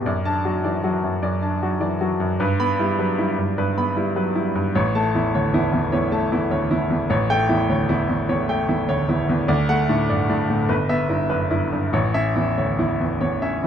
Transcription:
0.06 F#2 D5
0.25 D4 A5
0.45 F#3 F#4
0.64 E3 D5
0.84 F#3 F#4
1.04 F#2
1.22 F#2 D5
1.42 D4 A5
1.63 F#3 F#4
1.80 E3 D5
2.01 F#3 F#4
2.20 F#2
2.40 G2 B4
2.60 B3 B5
2.79 G3 E4
2.99 F#3 B4
3.19 G3 E4
3.38 G2
3.58 G2 B4
3.78 B3 B5
3.96 G3 E4
4.16 F#3 B4
4.35 G3 E4
4.55 G2
4.75 A1 C#5
4.95 A3 A5
5.15 E2 E4
5.35 D2 C#5
5.54 E2 E4
5.73 E2
5.92 E2 C#5
6.12 A3 A5
6.32 E2 E4
6.51 D2 C#5
6.71 E2 E4
6.90 E2
7.10 A1 C#5
7.30 A3 G5
7.49 E2 E4
7.70 D2 C#5
7.89 E2 E4
8.09 E2
8.29 E2 C#5
8.49 A3 G5
8.69 E2 E4
8.89 D2 C#5
9.09 E2 E4
9.29 E2
9.48 D2 D5
9.69 A3 F#5
9.89 A2 D4
10.10 G2 D5
10.30 A2 D4
10.50 A2
10.69 G1 B4
10.89 B3 E5
11.09 G2 E4
11.29 F#2 B4
11.51 G2 E4
11.72 G2
11.93 A1 C#5
12.14 C#4 E5
12.36 E2 E4
12.58 D2 C#5
12.79 E2 E4
13.01 E2
13.21 E2 C#5
13.42 C#4 E5

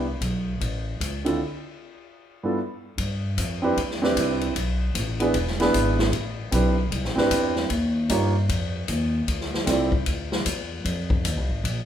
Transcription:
Already playing: C2
0.21 B1, kick, hi-hat pedal, ride
0.60 A1, kick, ride
1.00 C#2, kick, hi-hat pedal, ride
1.24 D3 C4 E4 F4 A4, ride
2.43 G2 B3 E4 F4 A4
2.98 G2, kick, ride
3.37 F2, kick, hi-hat pedal, ride
3.62 C4 D4 E4 G4 B4
3.77 E2, kick, ride
3.91 snare
4.02 C4 D4 E4 G4 B4, snare
4.16 C2, kick, hi-hat pedal, ride
4.41 ride
4.55 B1, kick, ride
4.95 A1, kick, hi-hat pedal, ride
5.20 B3 D4 E4 G#4 B4, ride
5.34 E1, kick, ride
5.47 snare
5.60 B3 D4 E4 G#4 B4, snare, ride
5.74 G#1, kick, hi-hat pedal, ride
5.99 snare
6.13 A1, kick, ride
6.51 B1 C4 D4 E4 G4 B4, kick, hi-hat pedal, ride
6.92 C2, kick, ride
7.04 A1, snare
7.16 G1 C4 D4 E4 G4 B4, snare
7.31 E2, kick, hi-hat pedal, ride
7.56 snare
7.70 D#2, kick, ride
8.09 G2 A#3 D#4 F4 G4 C#5, kick, hi-hat pedal, ride
8.49 F2, kick, ride
8.88 D#2, kick, hi-hat pedal, ride
9.28 D2, kick, ride
9.41 snare
9.54 snare
9.66 C2 C4 E4 F4 A4 D5, kick, snare, hi-hat pedal, ride
9.92 kick
10.06 D2, kick, ride
10.32 snare
10.46 E2, kick, hi-hat pedal, ride
10.85 F2, kick, ride
11.10 kick
11.24 D#2, kick, hi-hat pedal, ride
11.37 C2
11.49 G#1
11.64 A#1, kick, ride

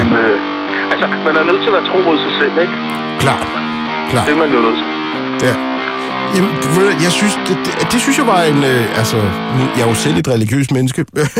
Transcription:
0.05 G2 D3 G3
0.68 G2 D3 G3
1.00 G2 D3 G3
1.31 G2 D3 G3
1.96 G2 D3 G3
2.27 G2 D3 G3
2.59 D#3 A#3 D#4
3.22 D#3 A#3 D#4
3.55 D#3 A#3 D#4
3.87 D#3 A#3 D#4
4.51 D#3 A#3 D#4
4.82 D#3 A#3 D#4
5.14 C3 G3 C4
5.77 C3 G3 C4
6.09 C3 G3 C4
6.40 C3 G3 C4
7.04 C3 G3 C4
7.36 C3 G3 C4
7.67 A2 E3 A3
8.31 A2 E3 A3
8.62 A2 E3 A3
8.93 A2 E3 A3
9.57 A2 E3 A3
9.89 A2 E3 A3

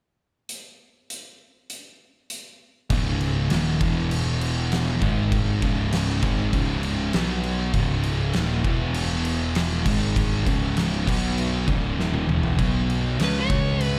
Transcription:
0.49 closed hi-hat
1.10 closed hi-hat
1.70 closed hi-hat
2.30 closed hi-hat
2.90 C#1 C#2 G#2 C#3, kick, crash
3.21 crash
3.50 D#1 D#2 A#2 D#3, snare, crash
3.81 E1 E2 B2 E3, kick, crash
4.11 crash
4.41 crash
4.72 snare, crash
5.02 G#1 G#2 D#3 G#3, kick, crash
5.32 kick, crash
5.62 C#1 C#2 G#2 C#3, kick, crash
5.93 snare, crash
6.22 G#1 G#2 D#3 G#3, kick, crash
6.53 C#1 C#2 G#2 C#3, kick, crash
6.83 crash
7.13 B1 B2 F#3 B3, snare, crash
7.44 crash
7.74 C#1 C#2 G#2 C#3, kick, crash
8.03 crash
8.33 D#1 D#2 A#2 D#3, snare, crash
8.64 E1 E2 B2 E3, kick, crash
8.94 crash
9.25 crash
9.55 snare, crash
9.86 G#1 G#2 D#3 G#3, kick, crash
10.16 kick, crash
10.46 C#1 C#2 G#2 C#3, kick, crash
10.77 snare, crash
11.07 B1 B2 F#3 B3, kick, crash
11.38 crash
11.67 C#1 C#2 G#2 C#3, kick, crash
11.97 D#1 D#2 A#2 D#3, snare
12.14 high tom
12.27 E1 E2 B2 E3, mid tom
12.43 floor tom
12.58 B1 B2 F#3 B3, kick, crash
12.90 crash
13.18 C#2 C#3 G#3 C#4, snare, crash
13.24 B4
13.40 C#5
13.49 C#2 C#3 G#3 C#4, kick, crash
13.81 B4, crash

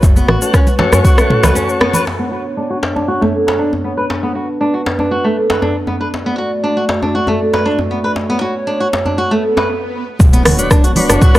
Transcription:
Already playing: A3 F#4
0.03 F#1 B4, kick, djembe slap, high conga, cabasa
0.16 B3, muted conga, cabasa
0.28 A1 F#4, cross-stick, low conga
0.42 C#4 F#4 A4 F#5, muted conga, cabasa
0.54 C#4, kick, cross-stick, cabasa
0.67 F#4, muted conga, high conga, cabasa
0.79 C#4 F#4 A4 C#5, djembe slap, high conga, low conga
0.92 F#2 C#4, cross-stick, muted conga, djembe tone, cabasa
1.05 F#4, kick, cabasa
1.18 A3, cross-stick, cabasa
1.30 mid tom, muted conga, high conga
1.43 C#2 B4, cross-stick, djembe slap, djembe tone, low conga, cabasa
1.55 C#4, muted conga, djembe tone, cabasa
1.69 cabasa
1.81 B3, cross-stick, muted conga, djembe tone
1.93 B4, low conga, cabasa
2.06 B3 D4 C#5, djembe slap
2.19 B3
2.31 F#4
2.57 D4
2.70 F#4
2.83 djembe slap
2.96 D4, djembe tone
3.08 F#4
3.21 A3, djembe tone
3.47 B4, djembe slap
3.59 D4
3.73 djembe tone
3.84 B3
3.97 B4
4.10 B4, djembe slap
4.23 B3
4.35 F#4
4.61 D4
4.74 F#4
4.86 djembe slap
4.99 D4, djembe tone
5.11 F#4
5.24 A3
5.50 B4, djembe slap, djembe tone
5.62 D4, djembe tone
5.87 B3, djembe tone
6.01 B4
6.13 A3 F#4 D5, djembe slap
6.26 B3
6.38 F#4
6.64 D4
6.77 F#4
6.89 djembe slap
7.03 D4, djembe tone
7.15 F#4
7.27 A3, djembe tone
7.53 B4, djembe slap
7.66 D4
7.79 djembe tone
7.91 B3
8.04 B4
8.16 C#5, djembe slap
8.30 B3
8.41 F#4
8.67 D4
8.80 F#4
8.93 djembe slap
9.06 D4, djembe tone
9.18 F#4, swell
9.31 A3
9.57 B4, djembe slap, djembe tone
10.19 B1 B3 D4 C#5, kick, impact, high conga, cabasa
10.33 B3, closed hi-hat, muted conga, cabasa
10.45 D2 F#4, cross-stick, open hi-hat, low conga
10.58 D4 F#4 B4 C#5, closed hi-hat, muted conga, high conga, cabasa
10.71 D4, kick, cross-stick, cabasa
10.84 F#4, closed hi-hat, muted conga, cabasa
10.96 D4 F#4 B4 C#5, open hi-hat, high conga, low conga
11.10 F#1 D4, cross-stick, closed hi-hat, muted conga, cabasa
11.21 F#4, kick, mid tom, high conga, cabasa
11.35 B1 A3, cross-stick, cabasa

